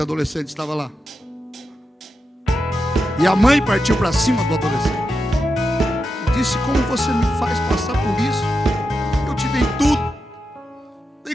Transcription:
0.59 closed hi-hat soft
1.06 closed hi-hat medium
1.54 closed hi-hat soft
2.01 closed hi-hat soft
2.48 2.68 E1 loud
2.48 2.72 G#3 medium
2.48 2.72 E4 medium
2.48 3.15 B4 medium
2.48 kick loud
2.48 closed hi-hat medium
2.72 3.20 E1 medium
2.72 2.96 B3 medium
2.72 2.95 G#4 medium
2.72 open hi-hat medium
2.95 3.20 G#3 medium
2.95 3.18 E4 medium
2.95 kick loud
2.95 snare loud
2.95 closed hi-hat medium
3.19 3.40 G#1 medium
3.19 3.64 B3 medium
3.19 3.64 G#4 medium
3.19 3.43 G#4 medium
3.19 open hi-hat medium
3.42 3.63 B1 medium
3.42 3.65 G#4 medium
3.42 kick loud
3.42 closed hi-hat medium
3.66 4.07 B1 medium
3.66 4.12 D#4 medium
3.66 4.11 B4 medium
3.66 4.15 B4 loud
3.66 open hi-hat medium
3.90 kick medium
3.90 snare loud
3.90 closed hi-hat medium
4.14 4.34 A1 medium
4.14 4.38 E4 medium
4.14 4.59 A4 medium
4.14 4.38 C#5 medium
4.14 kick loud
4.14 open hi-hat medium
4.38 4.58 A1 loud
4.38 4.62 C#4 medium
4.38 4.62 A4 medium
4.38 closed hi-hat medium
4.61 5.02 A1 medium
4.61 4.86 E4 medium
4.61 5.06 G#4 medium
4.61 4.86 C#5 medium
4.61 open hi-hat medium
4.85 5.09 C#4 medium
4.85 5.09 A4 medium
4.85 kick loud
4.85 snare loud
4.85 closed hi-hat medium
5.09 5.30 B1 medium
5.09 5.54 E4 medium
5.09 5.33 F#4 medium
5.09 5.53 C#5 medium
5.09 open hi-hat medium
5.32 5.53 C#2 medium
5.32 6.00 E4 medium
5.32 kick loud
5.32 closed hi-hat medium
5.56 5.97 B1 medium
5.56 5.80 D#4 medium
5.56 5.80 B4 medium
5.56 open hi-hat medium
5.80 6.04 C#4 medium
5.80 6.03 A4 medium
5.80 kick medium
5.80 snare medium
5.80 closed hi-hat medium
6.04 6.28 D#4 medium
6.04 6.27 B4 medium
6.04 open hi-hat medium
6.27 6.48 B1 medium
6.27 6.51 B3 medium
6.27 6.51 E4 loud
6.27 6.98 B4 medium
6.27 kick loud
6.27 closed hi-hat medium
6.51 6.92 B1 medium
6.51 6.75 B3 medium
6.51 6.75 G#4 medium
6.51 open hi-hat medium
6.75 6.99 B3 medium
6.75 6.98 F#4 medium
6.75 kick loud
6.75 snare loud
6.75 closed hi-hat medium
6.98 7.19 D#2 medium
6.98 7.44 C#4 medium
6.98 7.22 G#4 medium
6.98 7.43 A4 medium
6.98 open hi-hat medium
7.22 7.43 E2 medium
7.22 7.67 G#4 medium
7.22 kick loud
7.22 closed hi-hat medium
7.46 7.87 E2 medium
7.46 7.91 D#4 medium
7.46 7.91 B4 medium
7.46 open hi-hat medium
7.70 7.94 F#4 medium
7.70 kick medium
7.70 snare medium
7.70 closed hi-hat medium
7.94 8.14 G#1 medium
7.94 8.18 D#4 medium
7.94 9.57 G#4 medium
7.94 8.18 C5 medium
7.94 kick medium
7.94 open hi-hat medium
8.18 8.38 G#1 medium
8.18 8.42 C4 medium
8.18 8.41 G#4 medium
8.18 closed hi-hat medium
8.42 8.82 G#1 medium
8.42 8.66 D#4 medium
8.42 8.66 C5 medium
8.42 open hi-hat medium
8.66 8.90 C4 medium
8.66 8.89 G#4 medium
8.66 kick loud
8.66 snare loud
8.66 closed hi-hat medium
8.90 9.10 C2 medium
8.90 9.35 D#4 medium
8.90 9.34 C5 medium
8.90 open hi-hat medium
9.13 9.33 C#2 medium
9.13 kick loud
9.13 closed hi-hat medium
9.37 9.77 C2 medium
9.37 9.61 C#4 medium
9.37 9.61 A4 medium
9.37 open hi-hat medium
9.61 9.85 C4 medium
9.61 9.84 G#4 medium
9.61 kick medium
9.61 snare medium
9.61 closed hi-hat medium
9.84 10.07 E1 medium
9.84 10.07 E4 medium
9.84 10.06 G#4 medium
9.84 kick medium
9.84 crash medium

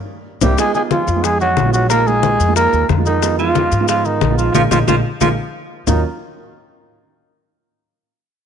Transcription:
0.41 0.54 C2 loud
0.41 0.57 G3 medium
0.41 0.52 A#3 medium
0.41 0.52 C4 loud
0.41 0.52 E4 medium
0.41 0.57 G4 medium
0.41 low bongo loud
0.41 low conga loud
0.41 maracas loud
0.58 0.69 G#3 medium
0.58 0.74 G#3 medium
0.58 0.70 B3 medium
0.58 0.70 D#4 medium
0.58 0.70 F4 medium
0.58 0.74 G#4 loud
0.58 high bongo medium
0.58 high conga soft
0.58 maracas medium
0.74 1.03 G#3 medium
0.74 0.83 G#3 medium
0.74 1.03 B3 medium
0.74 1.03 D#4 medium
0.74 1.04 F4 medium
0.74 0.82 G#4 medium
0.74 high bongo soft
0.74 high conga soft
0.74 maracas soft
0.91 1.27 F3 medium
0.91 1.25 F4 medium
0.91 high bongo medium
0.91 high conga loud
0.91 maracas soft
1.08 1.54 F2 medium
1.08 high bongo soft
1.08 maracas medium
1.15 1.50 G#3 medium
1.15 1.50 B3 medium
1.15 1.51 D#4 medium
1.15 1.51 G#4 medium
1.24 1.41 G#3 medium
1.24 1.40 G#4 loud
1.24 high bongo medium
1.24 high conga soft
1.24 maracas medium
1.40 1.72 F#3 medium
1.40 1.71 F#4 loud
1.40 high bongo soft
1.40 high conga soft
1.40 maracas soft
1.57 2.34 A#1 medium
1.57 high bongo medium
1.57 low bongo medium
1.57 high conga medium
1.57 maracas soft
1.65 1.82 G#3 medium
1.65 1.83 B3 medium
1.65 1.83 D#4 medium
1.65 1.83 F4 medium
1.73 1.90 F#3 medium
1.73 1.89 F#4 medium
1.73 high conga soft
1.73 maracas medium
1.90 2.01 G#3 medium
1.90 2.02 A#3 medium
1.90 2.09 A#3 loud
1.90 2.02 D#4 medium
1.90 2.02 F4 medium
1.90 2.08 A#4 loud
1.90 high bongo medium
1.90 high conga soft
1.90 maracas medium
2.07 2.35 G#3 medium
2.07 2.56 G#3 medium
2.07 2.36 A#3 medium
2.07 2.36 D#4 medium
2.07 2.36 F4 medium
2.07 2.55 G#4 loud
2.07 high conga soft
2.07 maracas soft
2.23 high bongo medium
2.23 high conga medium
2.23 maracas soft
2.39 2.70 F2 medium
2.39 high bongo soft
2.39 high conga soft
2.39 maracas medium
2.48 2.82 G#3 medium
2.48 2.83 A#3 medium
2.48 2.83 D#4 medium
2.48 2.83 F4 medium
2.56 2.87 A#3 medium
2.56 2.87 A#4 loud
2.56 high bongo medium
2.56 high conga soft
2.56 maracas medium
2.73 2.88 D#2 medium
2.73 high bongo soft
2.73 high conga soft
2.73 maracas soft
2.89 3.66 F2 medium
2.89 high bongo medium
2.89 low bongo medium
2.89 high conga medium
2.89 maracas soft
2.97 3.15 G#3 medium
2.97 3.15 A#3 medium
2.97 3.15 D#4 medium
2.97 3.15 F4 medium
3.06 3.37 D#3 medium
3.06 3.36 D#4 medium
3.06 high bongo soft
3.06 high conga soft
3.06 maracas medium
3.22 3.34 G#3 medium
3.22 3.34 B3 medium
3.22 3.34 D#4 medium
3.22 3.34 F4 medium
3.22 high bongo medium
3.22 high conga soft
3.22 maracas medium
3.38 3.85 F3 medium
3.38 3.67 G#3 medium
3.38 3.68 B3 medium
3.38 3.68 D#4 medium
3.38 3.85 F4 medium
3.38 3.68 F4 medium
3.38 high bongo soft
3.38 high conga soft
3.38 maracas soft
3.55 high bongo medium
3.55 high conga medium
3.55 maracas soft
3.72 4.18 G#2 medium
3.72 high bongo soft
3.72 maracas medium
3.80 4.15 G#3 medium
3.80 4.15 B3 medium
3.80 4.15 D#4 medium
3.80 4.15 F4 medium
3.88 4.07 F3 medium
3.88 4.07 F4 medium
3.88 high bongo medium
3.88 high conga soft
3.88 maracas medium
4.05 4.38 D#3 medium
4.05 4.37 D#4 medium
4.05 high bongo soft
4.05 high conga soft
4.05 maracas soft
4.21 4.52 A#1 medium
4.21 high bongo medium
4.21 low bongo medium
4.21 high conga medium
4.21 maracas soft
4.29 4.47 G#3 medium
4.29 4.47 B3 medium
4.29 4.47 D#4 medium
4.29 4.47 F4 medium
4.38 4.54 F3 medium
4.38 4.53 F4 medium
4.38 high conga soft
4.38 maracas medium
4.54 4.67 A#1 medium
4.54 4.63 F3 medium
4.54 4.65 G#3 medium
4.54 4.65 A#3 medium
4.54 4.65 D#4 medium
4.54 4.63 F4 medium
4.54 high bongo medium
4.54 high conga loud
4.54 maracas medium
4.71 4.83 A#1 medium
4.71 4.79 F3 medium
4.71 4.82 G#3 medium
4.71 4.82 A#3 medium
4.71 4.82 D#4 medium
4.71 4.79 F4 medium
4.71 high bongo medium
4.71 high conga medium
4.71 maracas medium
4.87 5.00 A#1 medium
4.87 4.96 F3 medium
4.87 4.98 G#3 medium
4.87 4.98 A#3 medium
4.87 4.98 D#4 medium
4.87 4.96 F4 loud
4.87 high bongo medium
4.87 high conga loud
4.87 maracas loud
5.21 5.33 A#1 medium
5.21 5.29 F3 medium
5.21 5.31 G#3 medium
5.21 5.31 A#3 medium
5.21 5.31 D#4 medium
5.21 5.29 F4 medium
5.21 high bongo medium
5.21 high conga loud
5.21 maracas medium
5.87 6.02 D#2 medium
5.87 6.03 D#3 medium
5.87 6.02 F#3 medium
5.87 6.02 A#3 medium
5.87 6.02 C#4 medium
5.87 6.03 D#4 medium
5.87 6.02 F4 medium
5.87 low bongo medium
5.87 low conga medium
5.87 maracas medium

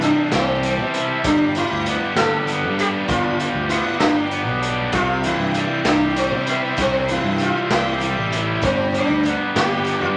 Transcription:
0.00 0.12 G2 medium
0.00 0.94 C3 medium
0.00 1.25 E3 medium
0.00 0.62 G3 medium
0.00 0.34 D4 medium
0.00 0.63 E4 medium
0.00 0.31 G4 medium
0.00 1.19 E5 medium
0.00 1.23 A5 medium
0.00 1.20 C6 medium
0.00 closed hi-hat medium
0.00 tambourine medium
0.32 0.80 C2 loud
0.32 0.80 C4 medium
0.32 2.17 G4 medium
0.32 snare loud
0.32 closed hi-hat medium
0.63 1.56 G3 medium
0.63 closed hi-hat medium
0.63 tambourine loud
0.78 1.18 C3 medium
0.78 0.99 B3 medium
0.94 1.25 E4 medium
0.94 closed hi-hat medium
0.94 tambourine soft
1.24 1.64 G1 loud
1.24 2.79 G2 medium
1.24 1.57 D4 loud
1.24 4.90 D5 medium
1.24 10.16 G5 medium
1.24 4.90 B5 medium
1.24 kick loud
1.24 closed hi-hat loud
1.24 tambourine medium
1.55 3.38 G3 medium
1.55 2.20 E4 medium
1.55 closed hi-hat medium
1.72 1.97 D2 medium
1.86 2.46 B3 medium
1.86 closed hi-hat medium
1.86 tambourine medium
2.16 2.64 G1 loud
2.16 4.00 G4 medium
2.16 2.74 A4 loud
2.16 snare loud
2.16 closed hi-hat medium
2.47 3.69 B3 medium
2.47 closed hi-hat medium
2.47 tambourine medium
2.63 3.02 G2 medium
2.63 tambourine soft
2.78 4.32 D4 medium
2.78 2.88 G4 medium
2.78 closed hi-hat medium
2.78 tambourine soft
3.08 3.48 G1 loud
3.08 4.63 G2 medium
3.08 3.72 F4 loud
3.08 kick loud
3.08 closed hi-hat medium
3.08 tambourine medium
3.39 5.24 G3 medium
3.39 closed hi-hat medium
3.54 3.81 D2 medium
3.54 tambourine soft
3.69 4.31 B3 medium
3.69 3.99 E4 medium
3.69 closed hi-hat medium
3.86 tambourine soft
3.99 4.47 G1 medium
3.99 4.65 D4 medium
3.99 5.85 G4 medium
3.99 snare loud
3.99 closed hi-hat medium
4.17 tambourine soft
4.31 4.93 B3 medium
4.31 closed hi-hat medium
4.31 tambourine loud
4.47 4.86 B1 medium
4.47 tambourine soft
4.63 4.93 D4 medium
4.63 closed hi-hat medium
4.92 5.33 C2 loud
4.92 6.47 C3 medium
4.92 5.25 F4 medium
4.92 8.58 E5 medium
4.92 8.59 C6 medium
4.92 kick loud
4.92 closed hi-hat medium
4.92 tambourine loud
5.23 6.78 E3 medium
5.23 5.86 E4 medium
5.23 closed hi-hat medium
5.39 5.65 G2 medium
5.54 6.16 G3 medium
5.54 closed hi-hat medium
5.54 tambourine medium
5.85 6.33 C2 loud
5.85 6.15 D4 medium
5.85 7.70 G4 medium
5.85 snare loud
5.85 closed hi-hat medium
6.16 7.39 G3 medium
6.16 6.45 C4 medium
6.16 closed hi-hat medium
6.16 tambourine loud
6.31 6.71 C3 medium
6.46 6.80 B3 medium
6.46 8.00 E4 medium
6.46 closed hi-hat medium
6.46 tambourine soft
6.76 7.17 C2 loud
6.76 8.32 C3 medium
6.76 kick loud
6.76 closed hi-hat medium
6.76 tambourine medium
6.81 7.08 C4 medium
7.08 8.62 E3 medium
7.08 7.41 E4 medium
7.08 closed hi-hat medium
7.24 7.50 G2 medium
7.38 8.02 G3 medium
7.38 closed hi-hat medium
7.38 tambourine medium
7.42 7.72 F4 medium
7.70 8.17 C2 loud
7.70 8.37 E4 medium
7.70 9.55 G4 medium
7.70 snare loud
7.70 closed hi-hat medium
8.00 8.95 G3 medium
8.00 closed hi-hat medium
8.00 tambourine medium
8.16 8.56 A1 medium
8.16 tambourine soft
8.32 8.62 E4 medium
8.32 closed hi-hat medium
8.32 tambourine soft
8.62 9.02 G1 loud
8.62 10.16 G2 medium
8.62 8.95 C4 medium
8.62 10.16 D5 medium
8.62 10.16 B5 medium
8.62 kick loud
8.62 closed hi-hat medium
8.62 tambourine medium
8.94 10.16 G3 medium
8.94 9.59 D4 medium
8.94 closed hi-hat medium
9.09 9.35 D2 medium
9.23 9.85 B3 medium
9.23 closed hi-hat medium
9.23 tambourine medium
9.55 10.03 G1 loud
9.55 10.16 G4 medium
9.55 10.01 G4 medium
9.55 snare loud
9.55 closed hi-hat medium
9.85 10.16 B3 medium
9.85 closed hi-hat medium
9.85 tambourine medium
10.00 10.16 G2 medium
10.00 10.06 F4 medium
10.00 tambourine soft

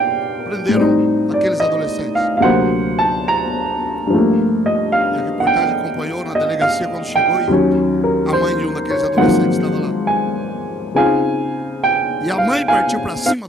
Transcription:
0.00 0.74 A#2 soft
0.00 0.72 G3 soft
0.00 0.75 C4 soft
0.00 0.75 D4 soft
0.00 0.72 G4 medium
0.00 0.76 C5 medium
0.00 0.77 D5 medium
0.00 0.76 F5 medium
0.00 0.55 G5 medium
0.69 2.42 A2 soft
0.73 2.44 G3 soft
0.73 2.46 C4 soft
0.81 2.48 D#4 medium
1.34 1.59 D5 medium
1.60 2.12 D#5 medium
2.15 2.36 F5 medium
2.37 4.11 D2 soft
2.37 2.43 F5 medium
2.42 4.12 C3 soft
2.42 4.13 F#3 soft
2.42 4.14 A#3 medium
2.42 4.09 C5 medium
2.42 3.01 F#5 medium
2.99 3.26 A5 medium
3.28 3.94 A#5 medium
4.07 7.46 G2 medium
4.07 7.48 F3 soft
4.14 7.50 A3 soft
4.14 7.52 A#3 medium
4.66 4.93 D#5 medium
4.92 5.37 F5 medium
5.40 5.50 F#5 medium
5.47 5.75 G5 medium
6.35 6.62 D#5 medium
6.61 7.21 F5 medium
7.15 7.45 G5 medium
7.47 9.19 D#2 medium
7.47 9.17 D#3 medium
7.47 9.18 F#3 medium
7.52 9.21 C#4 medium
8.04 8.10 A#4 medium
8.33 8.86 C5 medium
8.90 9.21 C#5 medium
9.17 10.95 G#2 soft
9.17 10.95 D#3 soft
9.17 10.96 F#3 soft
9.17 10.96 A#3 soft
9.17 10.92 C5 medium
9.17 10.02 F#5 medium
9.21 10.97 F3 medium
9.21 10.94 C4 soft
10.07 10.92 G#5 medium
10.95 13.35 C#3 soft
10.95 13.24 C4 soft
10.95 13.27 D#4 soft
10.95 13.35 F4 soft
10.95 12.37 F5 medium
10.95 11.80 G#5 medium
11.83 12.37 G5 medium
12.38 12.68 F5 medium
12.68 13.25 F5 medium
12.68 13.22 G#5 medium
13.26 13.35 C4 soft
13.26 13.35 D#4 soft
13.26 13.35 F5 medium

